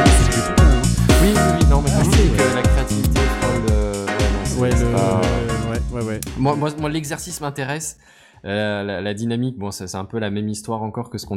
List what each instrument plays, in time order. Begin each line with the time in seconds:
Already playing: grand piano A#3 C#4 F4 F#4 D#5
0.06 kick, snare, closed hi-hat
0.20 fingered electric bass F#1
0.32 open hi-hat
0.46 closed hi-hat
0.57 fingered electric bass D#2, grand piano A#3 D#4 F4 F#4 C#5, kick, closed hi-hat, ride
0.72 closed hi-hat
0.84 fingered electric bass A#1, open hi-hat
0.97 fingered electric bass A#1, closed hi-hat
1.09 grand piano A#3 D#4 F4 F#4 D#5, kick, snare, closed hi-hat, ride
1.35 fingered electric bass D#2, grand piano A#3 D#4 F4 F#4 D#5, open hi-hat
1.49 closed hi-hat
1.61 fingered electric bass D#2, kick, closed hi-hat, ride
1.75 closed hi-hat
1.87 fingered electric bass C#2, open hi-hat
2.01 fingered electric bass D#2, closed hi-hat
2.12 kick, snare, closed hi-hat, ride
2.27 fingered electric bass A#1
2.38 grand piano G#3 C4 D#4 F#4 C5, open hi-hat
2.52 closed hi-hat
2.64 fingered electric bass G#1, grand piano G#3 C4 D#4 F#4 C5, kick, closed hi-hat, ride
2.78 closed hi-hat
2.90 fingered electric bass G#2, open hi-hat
3.04 fingered electric bass D#2, kick, closed hi-hat
3.16 grand piano G#3 C4 D#4 F#4 C5, kick, snare, closed hi-hat, ride
3.41 fingered electric bass G#1, grand piano G#3 C4 D#4 F#4 C5, open hi-hat
3.56 closed hi-hat
3.68 kick, closed hi-hat, ride
3.82 closed hi-hat
3.94 open hi-hat
4.07 grand piano G#3 C4 D#4 F#4 D#5, snare, closed hi-hat
4.19 kick, snare, closed hi-hat, ride
4.45 fingered electric bass C#2, open hi-hat
4.59 closed hi-hat
4.71 fingered electric bass C#2, grand piano G#3 C#4 D#4 F4 C5, kick, closed hi-hat, ride
4.85 closed hi-hat
4.97 fingered electric bass C#3, open hi-hat
5.11 fingered electric bass G#2, closed hi-hat
5.22 grand piano G#3 C#4 D#4 F4 C#5, kick, snare, closed hi-hat, ride
5.48 fingered electric bass C#2, grand piano G#3 C#4 D#4 F4 C#5, open hi-hat
5.63 closed hi-hat
5.75 fingered electric bass C#2, kick, closed hi-hat, ride
5.89 closed hi-hat
6.01 fingered electric bass G#2, open hi-hat
6.14 fingered electric bass C#2, closed hi-hat
6.27 kick, snare, closed hi-hat, ride
6.40 fingered electric bass G#2
6.52 grand piano G#3 C#4 D#4 F4 C5, open hi-hat
6.66 closed hi-hat
6.78 fingered electric bass F#2, grand piano A#3 C#4 F4 F#4 C#5, kick, closed hi-hat, ride
6.92 closed hi-hat
7.04 fingered electric bass F#1, open hi-hat
7.18 fingered electric bass C#2, kick, closed hi-hat
7.29 grand piano A#3 C#4 F4 F#4 C#5, kick, snare, closed hi-hat, ride
7.55 fingered electric bass F#2, grand piano A#3 C#4 F4 F#4 C#5, open hi-hat
7.70 closed hi-hat
7.82 kick, closed hi-hat, ride
7.96 fingered electric bass C#2, closed hi-hat
8.07 grand piano G#3 C4 C#4 F4 C5, open hi-hat
8.21 grand piano G#3 C4 C#4 F4 D#5, snare, closed hi-hat
8.33 kick, snare, closed hi-hat, ride
8.47 fingered electric bass C#3, closed hi-hat
8.59 open hi-hat
8.72 grand piano G#3 C4 C#4 F4 C5, closed hi-hat